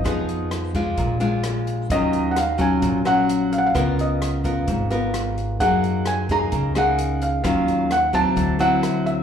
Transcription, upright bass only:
X:1
M:4/4
L:1/8
Q:1/4=130
K:Ebdor
V:1 name="Upright bass" clef=bass
F,,4 B,,,4 | E,,4 B,,,4 | D,,4 A,,,4 | G,,4 D,,4 |
E,,4 =D,,4 |]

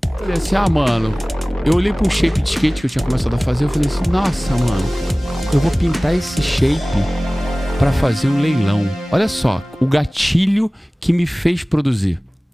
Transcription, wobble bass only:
X:1
M:4/4
L:1/16
Q:"Swing 16ths" 1/4=142
K:Cphr
V:1 name="Wobble bass" clef=bass
F,,,4 F,,,4 E,,,4 F,,,3 F,,,- | F,,,3 A,,,3 G,,,4 z2 F,,,4 | F,,,4 F,,,4 E,,,4 F,,,3 F,,,- | F,,,3 A,,,3 F,,,4 z2 G,,, F,,, F,,,2- |
F,,,12 z4 | z16 |]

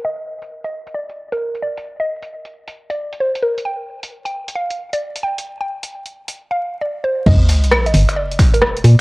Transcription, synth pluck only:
X:1
M:4/4
L:1/16
Q:"Swing 16ths" 1/4=133
K:Cm
V:1 name="Synth pluck"
e z4 e2 z d2 z B2 z d2 | z e z6 z d2 z c z B z | g z4 g2 z f2 z d2 z g2 | z g z6 z f2 z d z c z |
e z4 e2 z d2 z B2 z d2 |]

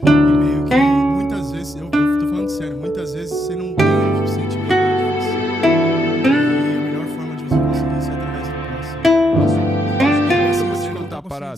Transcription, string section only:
X:1
M:4/4
L:1/8
Q:"Swing" 1/4=64
K:D
V:1 name="String section"
z8 | [K:G] [G,B,EA]8 | [D,C]4 [=F,B,G]4 |]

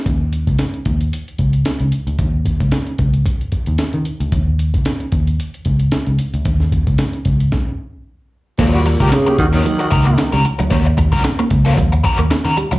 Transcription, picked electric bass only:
X:1
M:4/4
L:1/16
Q:"Swing 16ths" 1/4=113
K:Dblyd
V:1 name="Picked electric bass" clef=bass
E,,3 D,, z2 E,,2 z2 D,,2 z D,, z =D,, | E,,3 D,, z2 D,,2 z3 E,, z E, z =D,, | E,,3 D,, z2 E,,2 z2 D,,2 z D,, z =D,, | E,,3 D,, z2 D,,2 z8 |
E,,3 D,, z2 E,,2 z2 D,,2 z D,, z =D,, | E,,3 D,, z2 D,,2 E,,2 z E,, z E, z =D,, |]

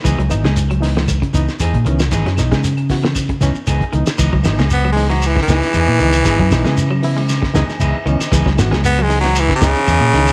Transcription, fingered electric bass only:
X:1
M:4/4
L:1/16
Q:"Swing 16ths" 1/4=116
K:C#m
V:1 name="Fingered electric bass" clef=bass
C,, C,, G,,, C,,6- C,, C,, z E,, ^A,, C,,2 | G,,, F,, B,,, C,6- C, C,, z C,, z C,, z | C,, C,, G,,, C,,6- C,, C,, z E,, ^A,, C,,2 | G,,, F,, B,,, C,6- C, C,, z C,, z C,, z |
C,, C,, G,,, C,,6- C,, C,, z E,, ^A,, C,,2 |]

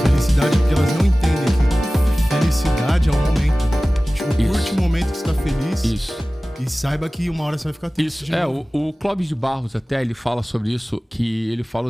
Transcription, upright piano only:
X:1
M:4/4
L:1/16
Q:"Swing 16ths" 1/4=127
K:Dphr
V:1 name="Upright piano"
[B,,DFABd] z2 [B,,DFABd]3 [B,,DFABf] z3 [B,,DFABg]3 [A,DFABf] [A,D^FAcd]2 | [A,D^FAcd] z2 [A,DFAcd]3 [A,DFAc^f] z3 [A,DFAcd] z2 [A,DFAcd] z [G,DFAcd] | z3 [G,DFGBd]3 [G,DFGBf] z3 [G,DFGBg]3 [G,DFGBf] [E,DFGBd]2 | [E,EFGBd] z2 [E,EFGBd]3 [E,EFGBe] z3 [E,EFGBf]3 [EFGBe] [B,,DFABd]2 |
[B,,DFABd] z2 [B,,DFABd]3 [B,,DFABf] z3 [B,,DFABg]3 [A,DFABf] [A,D^FAcd]2 | [A,D^FAcd] z2 [A,DFAcd]3 [A,DFAc^f] z3 [A,DFAcd]3 [A,DFAcf] [A,DFAcd]2 |]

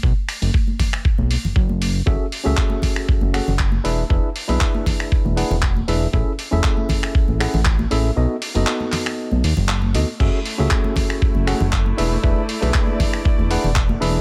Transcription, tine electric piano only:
X:1
M:4/4
L:1/16
Q:1/4=118
K:Emix
V:1 name="Tine electric piano"
z16 | [CFGAe] z2 [CFGAe]6- [CFGAe] [CFGAf] z3 [DEGBe] z | [DEGBe] z2 [DEGBe]6- [DEGBe] [DEGBf] z3 [DEGBe] z | [CEGAe] z2 [CEGAe]6- [CEGAe] [CEGAf] z3 [CEGAe] z |
[B,^DFA^d] z2 [B,DFAd]6- [B,DFAd] z4 [B,DFAd] z | [CFGAe] z2 [CFGAe]6- [CFGAe] [CFGAf] z3 [DEGBe] z | [DEGBe] z2 [DEGBe]6- [DEGBe] [DEGBf] z3 [DEGBe] z |]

